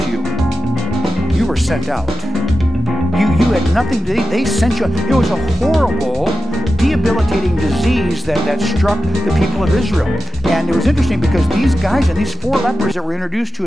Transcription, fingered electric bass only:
0.24 muted fingered electric bass stroke
0.38 A#1
0.51 muted fingered electric bass stroke
0.64 A#2
0.91 G#2
1.16 F2
1.30 G#1
1.43 A1
1.56 A#1
1.96 C2
2.34 muted fingered electric bass stroke
2.48 A#1
2.60 muted fingered electric bass stroke
2.75 A#2
3.00 F2
3.27 D#2
3.53 E1
3.66 F1
4.05 G#1
4.44 muted fingered electric bass stroke
4.58 F1
4.71 muted fingered electric bass stroke
4.85 F2
5.10 D#2
5.37 C2
5.48 D#1
5.62 E1
5.74 F1
6.15 G#1
6.53 muted fingered electric bass stroke
6.67 F1
6.78 muted fingered electric bass stroke
6.93 F2
7.19 C2
7.46 A#1
7.58 D#1
7.72 E1
7.84 F1
8.25 G#1
8.63 muted fingered electric bass stroke
8.76 F1
8.89 muted fingered electric bass stroke
9.03 F2
9.29 D#2
9.56 C2
9.67 G#1
9.81 A1
9.93 A#1
10.33 C2
10.71 muted fingered electric bass stroke
10.85 A#1
11.12 A#2
11.38 F2
11.64 D2
11.76 D#1
11.90 E1
12.02 F1
12.42 G#1
12.80 muted fingered electric bass stroke

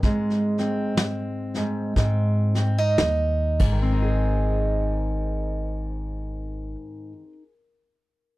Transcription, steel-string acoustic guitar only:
Already playing: C4
0.04 G#2 G#3
0.59 C4
0.98 muted steel-string acoustic guitar stroke
1.57 G#2
1.98 G#2 C4
2.55 C4
2.78 D#4
3.00 muted steel-string acoustic guitar stroke
3.62 G#2
3.72 D#3
3.82 C4
3.93 D#4
4.02 G#4

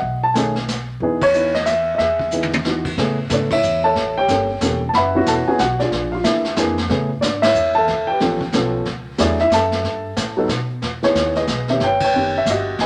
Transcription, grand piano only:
Already playing: D#5 F#5
0.24 A5
0.34 D#3 A3 C#4 G#4 D#5 G#5
1.02 E3 B3 D#4 G#4
1.23 C#5
1.35 E3 B3 D#4 B4
1.55 D#5
1.66 E5
1.95 D#5 E5
2.01 G#4
2.33 E3 B3 D#4 G#4
2.65 E3 B3 D#4 F#4
2.98 C#3 A3 B3 G#4
3.30 C#3 A3 B3 D4 A4 D5
3.53 E4 C#5 E5
3.84 A4 C#5 E5 A5
4.17 G4 C#5 G5
4.29 G3 A#3 C#4 A4
4.61 G3 A#3 C#4 A4
4.89 A5
4.95 B4 E5 F#5 B5
5.15 E3 B3 C#4 F#4
5.28 A4 A5
5.47 E3 B3 C#4 F#4 G#4 G#5
5.60 F#4 F#5
5.79 D4 F4 G#4 D5
6.12 F4 F5
6.24 E3 A#3 D4 E4 G#4 E5
6.57 E3 A#3 D4 G#4
6.89 C#3 A3 B3 G#4
7.21 D4 D5
7.42 E4 C#5 E5
7.75 A4 E5 F5 A5
8.07 G5
8.12 G4 B4
8.21 F3 B3 C#4 A4
8.53 F3 B3 C#4 A4
9.18 F#3 A3 E4 G#4 D5
9.22 D4
9.41 E4 E5
9.54 A4 E5 A5
10.37 F#3 B3 D#4 A4
11.03 E3 B3 D#4 G#4 C#5
11.37 G#4 B4 D#5
11.69 D#3 B3 C#4 G4 E5
11.84 B4 C#5 G5
12.04 B4 C#5 G5
12.14 D#3 B3 C#4 G4
12.38 E5
12.50 F#4 G4 D#5
12.81 B4 D#5 G#5

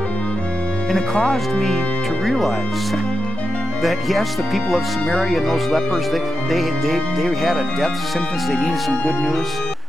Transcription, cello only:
0.05 G#2
0.38 F2
0.71 G2
0.88 G#2
1.05 A#2
1.38 C3
2.04 A#2
2.37 G#2
3.38 A2
3.72 A#2
4.06 C3
4.39 A#2
4.72 G#2
5.05 G2
5.38 B2
5.71 C3
6.04 D3
6.37 C3
6.69 C#3
6.86 D#3
7.03 F3
7.36 G3
7.69 F3
8.02 D#3
8.34 F3
8.67 D#3
9.00 C#3
9.35 D#3

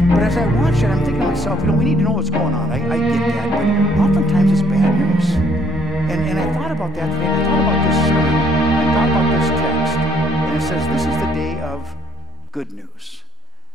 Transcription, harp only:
Already playing: C3 G#3 C4 D#4
0.32 A#2
0.36 G#3
0.41 C4
0.46 F4
1.42 D#3
1.47 G3
1.51 C#4
1.56 D#4
3.77 D#3
3.81 G#3
3.86 B3
3.90 D#4
6.98 D#3
7.06 G3
7.12 A#3
7.19 D#4
7.26 A#4

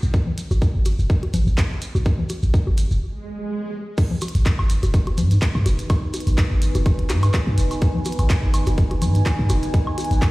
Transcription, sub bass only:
0.03 B1
0.51 G#1
0.75 G#1
0.99 F#1
1.34 G#1
1.47 G#1
1.95 B1
2.43 G#1
2.67 G#1
2.91 F#1
4.35 G#1
4.59 G#1
4.83 F#1
5.18 G#2
5.55 G#2
5.66 F#1
6.27 G#1
6.51 G#1
6.75 F#1
7.10 G#2
7.47 G#2
7.58 F#1
8.19 G#1
8.43 G#1
8.67 F#1
9.02 G#2
9.39 G#2
9.50 F#1
10.11 G#1

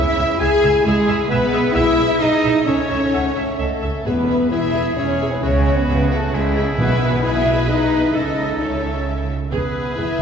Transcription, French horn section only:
Already playing: E4
0.41 G#4
0.85 G#3
1.29 B3
1.74 E4
2.21 D#4
2.66 C#4
3.60 A3
4.05 B3
4.50 E4
4.97 C#4
5.32 B3
5.42 C#4
5.77 B3
6.11 A3
6.33 G#3
6.80 B3
7.23 E4
7.69 D#4
8.13 D#4
8.60 C#4
9.52 B3
9.96 E4

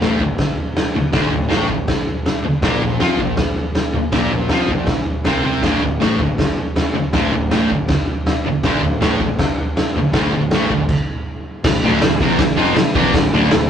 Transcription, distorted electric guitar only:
0.02 A2 A3
0.20 D2
0.95 muted distorted electric guitar stroke
1.13 D2 D3
1.31 D2
1.49 A2 A3
1.69 D2
2.44 muted distorted electric guitar stroke
2.63 A#2 A#3
2.81 A#2
3.00 F3 F4
3.18 A#2
3.95 muted distorted electric guitar stroke
4.13 A#2 A#3
4.33 A#2
4.51 F3 F4
4.71 A#2
5.26 C3 C4
5.44 C3 C4
5.63 D2 D3
5.82 D2
6.00 A2 A3
6.20 D2
6.94 muted distorted electric guitar stroke
7.13 D2 D3
7.33 D2
7.51 A2 A3
7.69 D2
8.46 muted distorted electric guitar stroke
8.64 D2 D3
8.82 D2
9.01 A2 A3
9.21 D2
9.97 muted distorted electric guitar stroke
10.14 D2 D3
10.35 D2
10.54 A2 A3
10.72 D2
11.65 D2
11.83 D2 D3
12.02 D2
12.21 E2 E3
12.40 muted distorted electric guitar stroke
12.57 F2 F3
12.75 muted distorted electric guitar stroke
12.95 E2 E3
13.16 D2
13.33 D2 D3
13.52 D2

